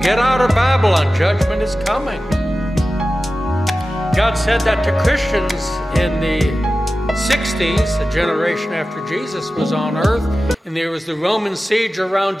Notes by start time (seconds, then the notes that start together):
Already playing: F#1 E3 F#3 G#3 B3 C#4 F#4 G#4 B4
0.03 F#5, finger snap, closed hi-hat
0.49 F#2 E5, kick, closed hi-hat
0.96 closed hi-hat
1.40 F#1 C#5, kick, closed hi-hat
1.86 E1, finger snap, closed hi-hat
2.30 F#1 E3 G#3 B3 C#4 D#5, kick, closed hi-hat
2.34 D#4
2.75 F#1 D#3 F#3 A#3 C#4 D#4 F#4, kick, closed hi-hat
2.80 F#4
3.00 G#5
3.24 closed hi-hat
3.46 F#2
3.67 F#5, finger snap, closed hi-hat
3.80 F#1
4.13 A#1 D#5, kick, closed hi-hat
4.60 closed hi-hat
4.68 E5
4.77 D#5
4.82 F#2
4.86 C#5
4.95 D#5
5.04 F#1 C#5, kick, closed hi-hat
5.50 finger snap, closed hi-hat
5.93 F#1 D#3 F#3 A#3 C#4 D#5, kick, closed hi-hat
5.98 G#4
6.39 G#1 D#3 G#3 A#3 B3 A#4, kick, closed hi-hat
6.43 F#4
6.64 G#5
6.87 closed hi-hat
7.09 E5
7.30 finger snap, closed hi-hat
7.76 G#1 D#5, kick, closed hi-hat
8.23 G#4
9.57 D#3 G#3 A#3 B3
9.61 C#4
10.02 C#2 C#3 G#3 B3 C#4 D#4 G#4, kick, closed hi-hat
10.06 E4
10.48 D#3 G#3 B3 C#4 B4, closed hi-hat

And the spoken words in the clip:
Get out of Babylon. Judgment is coming. God said that to Christians in the 60s, a generation after Jesus was on earth and there was the Roman siege around